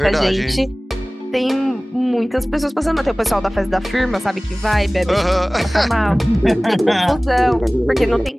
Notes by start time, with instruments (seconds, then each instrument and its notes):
0.02 808-style bass F#1, marimba A3 C#4 F#4
0.46 808-style bass G#1, marimba A3 C#4 F#4
0.90 808-style bass F#1, marimba A3 C#4 F#4, cross-stick, snare
1.20 marimba A3 C#4 F#4
1.50 cross-stick, snare
1.64 marimba A3 C#4 F#4
2.08 marimba A3 C#4 F#4
2.38 808-style bass E1, marimba G#3 B3 E4
2.82 808-style bass F#1, marimba G#3 B3 E4
2.97 snare
3.26 808-style bass E1, marimba G#3 B3 E4, cross-stick, snare
3.55 808-style bass E1, marimba G#3 B3 E4, reverse cymbal
3.85 cross-stick, snare
3.99 808-style bass E1, marimba G#3 B3 E4, cross-stick
4.14 snare
4.44 808-style bass G#1
4.73 808-style bass C#2, marimba G#3 C#4 E4, kick, closed hi-hat, crash
4.88 closed hi-hat
5.02 closed hi-hat, high bongo
5.17 808-style bass B1, marimba G#3 C#4 E4, kick
5.32 closed hi-hat
5.61 808-style bass C#2, cross-stick, snare, closed hi-hat, low bongo
5.90 808-style bass C#2, marimba G#3 C#4 E4, closed hi-hat
6.05 high bongo
6.20 kick, cross-stick, snare, closed hi-hat
6.35 marimba G#3 C#4 E4, kick
6.50 closed hi-hat, high bongo
6.64 marimba G#3 C#4 E4, closed hi-hat
6.79 closed hi-hat, high bongo, low bongo
7.08 808-style bass B1, marimba F#3 B3 E4, kick, closed hi-hat
7.23 closed hi-hat
7.38 closed hi-hat, high bongo
7.52 808-style bass B1, marimba F#3 B3 E4, kick
7.67 closed hi-hat
7.97 808-style bass A1, cross-stick, snare, closed hi-hat, low bongo
8.26 marimba F#3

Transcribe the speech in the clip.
verdade. gente, tem muitas pessoas passando. mal. Tem o pessoal da festa da firma, sabe, que vai, bebe, Aham. passa mal. confusão, porque não tem